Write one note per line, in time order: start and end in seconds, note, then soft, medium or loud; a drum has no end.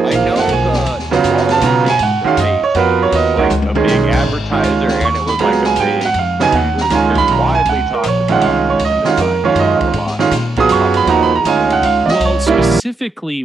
0.00 0.79 F3 medium
0.00 0.79 A#3 medium
0.00 0.79 D#4 medium
0.00 0.79 G#4 medium
0.11 0.23 A#1 medium
0.11 hi-hat pedal medium
0.11 ride medium
0.15 0.37 F5 medium
0.23 0.35 G#1 medium
0.36 0.47 F#1 medium
0.36 0.50 F#5 loud
0.36 snare soft
0.36 ride medium
0.48 0.85 B1 loud
0.48 ride medium
0.53 1.09 G#5 medium
0.73 snare medium
0.86 1.23 D#2 medium
0.86 ride medium
0.99 snare soft
1.11 1.59 C#3 medium
1.11 1.60 F#3 medium
1.11 1.60 B3 medium
1.11 1.60 F4 medium
1.11 snare soft
1.24 1.61 F#2 medium
1.24 hi-hat pedal medium
1.24 ride medium
1.37 snare soft
1.49 1.63 A5 loud
1.49 snare medium
1.49 ride medium
1.61 1.98 B2 loud
1.61 1.85 C#3 medium
1.61 1.85 F#3 medium
1.61 1.85 B3 medium
1.61 1.85 F4 medium
1.61 hi-hat pedal medium
1.61 ride medium
1.66 1.88 A#5 loud
1.86 2.01 G#5 loud
1.86 snare medium
1.86 ride medium
1.99 2.23 G#2 medium
1.99 2.26 F#5 medium
1.99 ride medium
2.24 2.36 D#3 medium
2.24 2.36 G#3 medium
2.24 2.37 C#4 medium
2.24 2.37 F#4 medium
2.24 2.39 F5 loud
2.24 muted upright bass stroke soft
2.37 2.60 F#2 medium
2.37 2.63 D#5 medium
2.37 hi-hat pedal medium
2.37 ride medium
2.62 2.75 C#5 medium
2.62 muted upright bass stroke soft
2.74 3.11 F2 loud
2.74 3.33 B3 medium
2.74 3.33 F4 medium
2.74 3.33 F#4 medium
2.74 3.34 A#4 medium
2.74 3.01 B4 medium
2.74 ride medium
3.02 3.14 C#5 medium
3.12 3.49 D#2 medium
3.12 3.38 D#5 medium
3.12 ride medium
3.37 3.50 D#3 medium
3.37 3.50 G#3 medium
3.37 3.50 C#4 medium
3.37 3.50 F#4 medium
3.37 3.45 A#4 medium
3.37 kick medium
3.50 3.87 C#2 medium
3.50 hi-hat pedal medium
3.50 high tom medium
3.62 high tom medium
3.75 4.24 D#3 medium
3.75 4.24 G#3 medium
3.75 4.24 C#4 medium
3.75 4.24 G#4 medium
3.75 high tom loud
3.87 4.25 B1 loud
3.87 snare medium
3.87 hi-hat pedal medium
4.13 kick medium
4.13 crash medium
4.25 4.62 G#1 medium
4.52 4.99 D#3 medium
4.52 5.00 G#3 medium
4.52 5.00 C#4 medium
4.52 5.00 F4 medium
4.62 5.00 C#2 medium
4.62 hi-hat pedal medium
4.62 ride medium
4.88 snare medium
5.01 5.38 D#2 medium
5.01 ride medium
5.05 5.28 C#6 medium
5.14 snare soft
5.26 5.41 B5 loud
5.26 snare soft
5.38 5.76 C#2 medium
5.38 5.97 F#3 medium
5.38 5.97 B3 medium
5.38 5.98 F4 medium
5.38 5.98 G#4 medium
5.38 5.65 A#5 medium
5.38 ride medium
5.52 snare soft
5.64 5.78 G#5 medium
5.64 snare soft
5.76 6.14 G#2 medium
5.76 hi-hat pedal medium
5.76 ride medium
5.80 6.03 G5 medium
6.01 snare soft
6.01 ride medium
6.05 6.16 F#5 medium
6.14 6.51 F2 medium
6.14 ride medium
6.19 6.41 F5 medium
6.40 6.52 C#3 medium
6.40 6.52 F#3 medium
6.40 6.52 B3 medium
6.40 6.52 D#4 medium
6.40 6.54 G#5 loud
6.40 snare medium
6.52 6.89 D#2 medium
6.52 6.78 F#5 medium
6.52 ride medium
6.78 6.92 A#5 medium
6.78 snare medium
6.90 7.27 C#2 medium
6.90 7.49 D#3 medium
6.90 7.49 G#3 medium
6.90 7.49 C#4 medium
6.90 7.49 F4 medium
6.90 snare soft
6.90 hi-hat pedal medium
6.90 ride medium
6.95 7.17 G#5 medium
7.15 7.29 B5 loud
7.15 kick medium
7.15 ride medium
7.28 7.65 B1 loud
7.28 ride medium
7.32 7.54 A#5 medium
7.55 7.67 G#5 loud
7.65 7.89 C#2 medium
7.65 7.92 F#5 medium
7.65 ride medium
7.91 8.05 A#4 medium
7.91 muted upright bass stroke soft
8.03 8.41 A#1 medium
8.03 8.06 C5 medium
8.03 hi-hat pedal medium
8.03 ride medium
8.08 8.30 C#5 medium
8.28 8.77 D#3 medium
8.28 8.77 G#3 medium
8.28 8.78 C#4 medium
8.28 8.78 F4 medium
8.28 8.43 F#5 loud
8.28 ride medium
8.41 8.79 C2 medium
8.41 ride medium
8.46 8.68 F5 medium
8.70 8.81 C#5 medium
8.79 9.03 C#2 medium
8.79 ride medium
8.85 9.07 D#5 medium
9.04 9.17 D#3 medium
9.04 9.17 G#3 medium
9.04 9.17 C#4 medium
9.04 9.17 F4 medium
9.04 muted upright bass stroke soft
9.04 snare medium
9.09 9.20 F#4 medium
9.17 9.54 F2 medium
9.17 hi-hat pedal medium
9.17 ride medium
9.21 9.44 A#4 medium
9.44 9.91 D#3 medium
9.44 9.92 G#3 medium
9.44 9.92 C#4 medium
9.44 9.92 F4 medium
9.44 9.56 C#5 medium
9.55 9.78 F#2 medium
9.55 ride medium
9.59 9.73 D#5 medium
9.80 muted upright bass stroke soft
9.80 kick medium
9.80 ride medium
9.93 10.30 G#2 medium
9.93 ride medium
10.07 snare soft
10.19 10.30 D#3 medium
10.19 10.31 G#3 medium
10.19 10.31 C#4 medium
10.19 10.31 F4 medium
10.19 snare soft
10.31 10.68 A#2 medium
10.31 snare soft
10.31 hi-hat pedal medium
10.31 ride medium
10.56 11.05 F#3 medium
10.56 11.05 B3 medium
10.56 11.05 F4 medium
10.56 11.06 G#4 medium
10.56 10.71 D#6 loud
10.56 kick medium
10.56 ride medium
10.69 11.05 F#2 medium
10.69 10.95 C#6 loud
10.69 hi-hat pedal medium
10.69 ride medium
10.94 11.08 B5 loud
10.94 ride medium
11.06 11.43 D#2 loud
11.06 11.30 F3 medium
11.06 11.30 A#3 medium
11.06 11.30 D#4 medium
11.06 11.30 F#4 medium
11.06 11.21 A#5 medium
11.06 ride medium
11.23 11.33 B5 loud
11.35 11.46 A#5 medium
11.44 11.81 D2 loud
11.44 12.04 G#3 medium
11.44 12.04 C#4 medium
11.44 12.03 D#4 medium
11.44 12.04 F4 medium
11.44 hi-hat pedal medium
11.44 ride medium
11.48 11.71 G#5 medium
11.70 11.84 F#5 loud
11.70 ride medium
11.82 12.06 C#2 loud
11.82 12.08 F5 medium
11.82 ride medium
12.06 12.07 D5 medium
12.06 muted upright bass stroke soft
12.06 snare medium
12.10 12.21 D#5 loud
12.20 12.57 C2 loud
12.20 ride medium
12.25 12.80 C#5 medium
12.46 12.80 G3 medium
12.46 12.80 A#3 medium
12.46 12.80 C#4 medium
12.46 12.80 E4 loud
12.58 12.80 A#1 medium
12.58 mid tom medium
12.72 mid tom medium